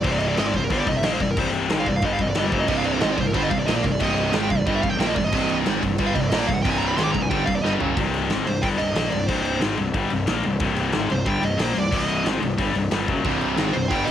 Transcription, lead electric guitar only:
0.03 C5
0.11 D5
0.19 D#5
0.28 D5
0.38 D#5
0.47 D5
0.56 C5
0.64 A#4
0.73 C5
0.80 D5
0.88 D#5
0.97 E5
1.05 D#5
1.14 C5
1.22 D5
1.30 A#4
1.39 C5
1.80 F5
1.88 D5
1.96 F5
2.05 D#5
2.12 F5
2.22 D#5
2.30 D5
2.39 D#5
2.46 G4
2.53 C5
2.60 D#5
2.69 D#5
2.77 F5
2.85 D5
2.94 C5
3.02 D#5
3.12 D5
3.20 C5
3.27 A#4
3.35 C5
3.43 D#5
3.50 F5
3.59 D5
3.66 D#5
3.76 D5
3.83 A#4
3.92 D5
4.01 D#5
4.43 G5
4.51 F5
4.59 D5
4.67 D#5
4.76 E5
4.82 F5
4.89 G5
4.99 G5
5.07 D#5
5.16 D5
5.24 D#5
6.07 F5
6.13 D#5
6.21 D5
6.30 D#5
6.38 D5
6.47 F5
6.54 F#5
6.63 G5
6.70 G#5
6.78 A#5
6.87 B5
6.96 C6
7.03 D6
7.12 A#5
7.21 G#5
7.30 G5
7.46 F5
7.55 D5
7.62 D#5
8.47 C5
8.62 G5
8.78 D#5
8.93 D#5
9.11 D5
9.27 C5
11.12 C5
11.27 G5
11.44 D#5
11.61 C5
11.78 D5
11.95 D#5
13.73 C5
13.88 G5
14.05 D#5

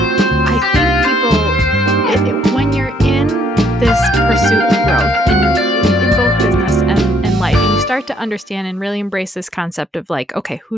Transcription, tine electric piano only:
Already playing: A3 C4 F4 F#4
0.73 A#3 D4 D#4 G4
1.86 A#3 D4 D#4 G4
2.15 A#3 D4 D#4 G4
2.43 A#5
3.00 A#3 D4 F4 A4
4.13 A#3 D4 D#4 G4
4.40 A#3 D4 D#4 G4
5.25 A3 C4 F4 F#4
6.39 A3 C4 F4 F#4
6.68 A3 C4 F4 F#4 D5
6.97 F5
7.24 F#5
7.53 A#3 D4 F4 A4

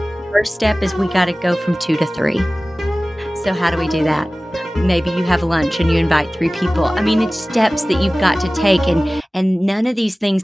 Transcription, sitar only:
Already playing: G#4
0.00 A#4
0.65 G4
0.85 F4
1.08 A#4
1.30 A#4
1.52 C5
1.74 A#4
1.94 A#4
2.16 A#4
2.37 G4
2.79 G4
2.90 G#4
3.02 A#4
3.25 A#4
3.44 A#4
3.55 G#4
3.65 G4
3.77 F4
3.87 D#4
3.99 D4
4.11 A#3
4.32 A#4
4.54 C5
4.65 A#4
4.75 G#4
4.97 A#4
5.07 C5
5.17 A#4
5.27 G#4
5.62 C5
5.73 A#4
5.82 G#4 A#4
5.94 A#4
6.03 A#4
6.14 A#4
6.24 A#4
6.45 F4
6.55 G4
6.65 F4
6.74 D#4
6.84 F4
6.95 G4
7.05 D#4
7.18 F4
7.30 A#4
7.40 A#4
7.50 A#3
7.60 A#4
7.70 D4
7.82 A#4
7.92 C4
8.03 A#4
8.13 D4
8.24 A#4
8.35 F4
8.46 A#4
8.56 D#4
8.68 A#4
8.77 C4
8.89 A#4
8.96 D4
9.10 A#4

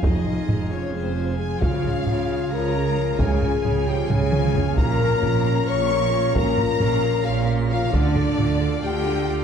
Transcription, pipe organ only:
Already playing: C4 F4 G#4 G#5
1.62 C#4 F5
4.78 F4 A#4
7.93 D4 A4 F5

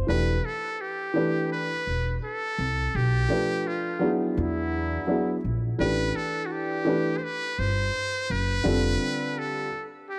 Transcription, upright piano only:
0.07 E3 A3 D4 G4 B4
1.14 E3 A3 D4 G4
1.18 B4
3.28 F3 A3 D4 G4 B4
3.99 F#3 B3 D4 E4
4.03 G#4
5.07 F#3 B3 D4 E4 G#4
5.78 E3 A3 D4 G4 B4
6.85 E3 A3 D4 G4
6.89 B4
8.64 D3 G3 C4 F4
8.68 A4

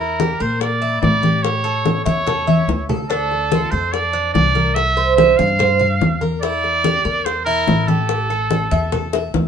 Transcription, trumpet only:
Already playing: A#4
0.41 C5
0.60 D5
1.02 D5
1.43 C#5
2.04 C#5
3.09 A4
3.71 C5
3.92 D5
4.34 D5
4.75 E5
5.16 E5
5.37 F5
6.41 D5
7.25 C5
7.45 A#4
7.88 A4

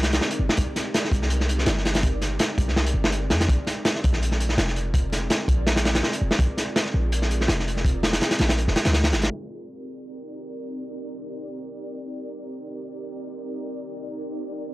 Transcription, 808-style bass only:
Already playing: C2
0.39 G1
0.58 C2
1.12 C2
1.66 G1
2.58 C2
2.94 G1
3.30 F2
3.49 A#1
4.04 A#1
4.58 F1
5.48 A#1
6.21 F1
6.39 A#1
6.94 A#1
7.49 F1
8.40 A#1
8.68 F1
8.86 D2
9.12 G#1

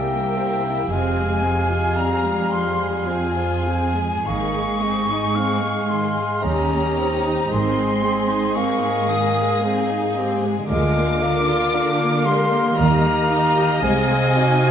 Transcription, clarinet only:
Already playing: G4
0.38 G4
3.07 F4
4.27 G#4
5.37 G#4
6.45 G4
7.51 G#4
8.04 G#4
8.56 A#4
9.64 G#4
10.18 G4
10.70 F4
11.74 F4
12.26 G4
12.77 G4
13.82 G#4
14.36 F#4

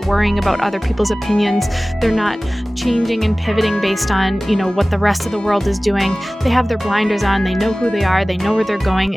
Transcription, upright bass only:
0.02 E1
0.67 muted upright bass stroke
0.82 B1
1.46 muted upright bass stroke
1.62 E1
2.26 muted upright bass stroke
2.42 B1
3.06 muted upright bass stroke
3.22 E2
3.85 muted upright bass stroke
4.01 B1
4.65 muted upright bass stroke
4.81 E2
5.45 muted upright bass stroke
5.61 B1
6.25 muted upright bass stroke
6.41 E2
7.05 muted upright bass stroke
7.21 B1
7.85 muted upright bass stroke
8.01 E2
8.64 muted upright bass stroke
8.81 B1

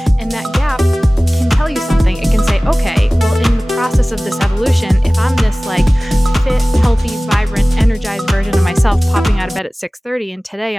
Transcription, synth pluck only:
0.79 G4
0.93 G4
1.76 E4
1.90 E4
3.21 A4
3.35 A4
3.69 G4
8.53 G4
8.67 G4
9.16 E4

